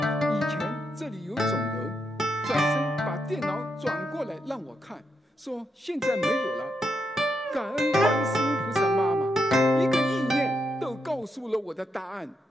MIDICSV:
0, 0, Header, 1, 3, 480
1, 0, Start_track
1, 0, Tempo, 784314
1, 856, Time_signature, 4, 2, 24, 8
1, 1335, Tempo, 820793
1, 1815, Tempo, 874636
1, 2775, Tempo, 821918
1, 3735, Tempo, 789474
1, 6673, End_track
2, 0, Start_track
2, 0, Title_t, "Koto"
2, 0, Program_c, 0, 107
2, 0, Note_on_c, 0, 72, 83
2, 0, Note_on_c, 0, 74, 76
2, 468, Note_off_c, 0, 72, 0
2, 854, Note_on_c, 0, 69, 78
2, 867, Note_off_c, 0, 74, 0
2, 1342, Note_off_c, 0, 69, 0
2, 1344, Note_on_c, 0, 69, 75
2, 1486, Note_on_c, 0, 84, 39
2, 1500, Note_on_c, 0, 81, 45
2, 1519, Note_on_c, 0, 79, 44
2, 1558, Note_on_c, 0, 75, 57
2, 1569, Note_on_c, 0, 74, 87
2, 2127, Note_off_c, 0, 84, 0
2, 2208, Note_off_c, 0, 81, 0
2, 2276, Note_off_c, 0, 79, 0
2, 2418, Note_off_c, 0, 69, 0
2, 2423, Note_off_c, 0, 75, 0
2, 2520, Note_off_c, 0, 74, 0
2, 3517, Note_on_c, 0, 72, 75
2, 3638, Note_on_c, 0, 74, 83
2, 3994, Note_on_c, 0, 69, 69
2, 4204, Note_off_c, 0, 74, 0
2, 4206, Note_on_c, 0, 74, 88
2, 4419, Note_off_c, 0, 72, 0
2, 4419, Note_off_c, 0, 74, 0
2, 4419, Note_on_c, 0, 72, 88
2, 4576, Note_off_c, 0, 72, 0
2, 4576, Note_on_c, 0, 72, 87
2, 4673, Note_off_c, 0, 69, 0
2, 4675, Note_on_c, 0, 69, 100
2, 4920, Note_off_c, 0, 69, 0
2, 4922, Note_on_c, 0, 69, 82
2, 5170, Note_on_c, 0, 67, 86
2, 5535, Note_off_c, 0, 69, 0
2, 5538, Note_on_c, 0, 69, 90
2, 5619, Note_off_c, 0, 72, 0
2, 5642, Note_on_c, 0, 72, 100
2, 5885, Note_on_c, 0, 74, 96
2, 6110, Note_on_c, 0, 79, 98
2, 6410, Note_off_c, 0, 67, 0
2, 6673, Note_off_c, 0, 69, 0
2, 6673, Note_off_c, 0, 72, 0
2, 6673, Note_off_c, 0, 74, 0
2, 6673, Note_off_c, 0, 79, 0
2, 6673, End_track
3, 0, Start_track
3, 0, Title_t, "Koto"
3, 0, Program_c, 1, 107
3, 0, Note_on_c, 1, 50, 59
3, 14, Note_on_c, 1, 57, 45
3, 130, Note_on_c, 1, 62, 42
3, 253, Note_on_c, 1, 63, 44
3, 368, Note_on_c, 1, 69, 40
3, 837, Note_on_c, 1, 45, 52
3, 975, Note_off_c, 1, 57, 0
3, 1093, Note_off_c, 1, 62, 0
3, 1214, Note_off_c, 1, 63, 0
3, 1329, Note_off_c, 1, 50, 0
3, 1331, Note_off_c, 1, 69, 0
3, 1545, Note_on_c, 1, 50, 52
3, 1560, Note_off_c, 1, 45, 0
3, 1803, Note_on_c, 1, 57, 37
3, 2045, Note_on_c, 1, 62, 40
3, 2289, Note_on_c, 1, 63, 35
3, 2769, Note_off_c, 1, 57, 0
3, 3004, Note_off_c, 1, 50, 0
3, 3011, Note_off_c, 1, 62, 0
3, 3253, Note_off_c, 1, 63, 0
3, 4672, Note_on_c, 1, 45, 55
3, 5629, Note_on_c, 1, 48, 65
3, 5636, Note_off_c, 1, 45, 0
3, 6673, Note_off_c, 1, 48, 0
3, 6673, End_track
0, 0, End_of_file